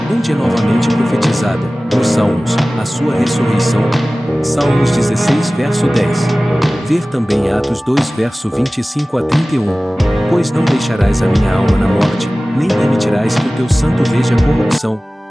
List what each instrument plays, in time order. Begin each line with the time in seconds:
Already playing: string section B2 D#3 F#3 A#3
0.21 string section B2 D#3 F#3 A#3
0.43 bassoon F#2
0.57 closed hi-hat
0.90 closed hi-hat
1.10 bassoon G#2
1.24 snare, clap, closed hi-hat
1.89 bassoon G#2, string section B2 D#3 F#3 A#3, closed hi-hat
2.43 string section B2 D#3 F#3 A#3
2.59 snare, clap, closed hi-hat
2.91 string section B2 D#3 F#3 A#3
3.13 bassoon F#2
3.27 closed hi-hat
3.60 closed hi-hat
3.80 bassoon G#2
3.93 snare, clap, closed hi-hat
4.27 bassoon D#2
4.60 bassoon C#2, string section B2 D#3 F3 G#3, closed hi-hat
5.13 string section B2 D#3 F3 G#3
5.28 snare, clap, closed hi-hat
5.60 string section B2 D#3 F3 G#3
5.82 bassoon C#2
5.96 closed hi-hat
6.29 closed hi-hat
6.50 bassoon D#2
6.63 snare, clap, closed hi-hat
7.30 bassoon C#2, closed hi-hat
7.64 closed hi-hat
7.98 snare, clap, closed hi-hat
8.52 bassoon C#2
8.66 closed hi-hat
8.99 closed hi-hat
9.19 bassoon D#2
9.33 snare, clap, closed hi-hat
9.67 bassoon F#2
9.98 bassoon G#2, string section B2 D#3 F#3 A#3, kick, closed hi-hat
10.52 string section B2 D#3 F#3 A#3
10.67 snare, clap, closed hi-hat
11.00 string section B2 D#3 F#3 A#3, kick
11.21 bassoon F#2
11.35 kick, closed hi-hat
11.68 kick, closed hi-hat
11.89 bassoon G#2
12.02 snare, clap, closed hi-hat
12.67 bassoon G#2, string section B2 D#3 F#3 A#3, closed hi-hat
13.22 string section B2 D#3 F#3 A#3
13.37 snare, clap, closed hi-hat
13.69 string section B2 D#3 F#3 A#3, kick
13.91 bassoon F#2
14.05 closed hi-hat
14.38 kick, closed hi-hat
14.58 bassoon G#2
14.72 snare, clap, closed hi-hat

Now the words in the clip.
Onde é novamente profetizada, nos Salmos, a sua ressurreição? Salmos 16 verso 10. Ver também Atos 2 verso 25 a 31. Pois não deixarás a minha alma na morte, nem permitirás que o teu santo veja corrupção.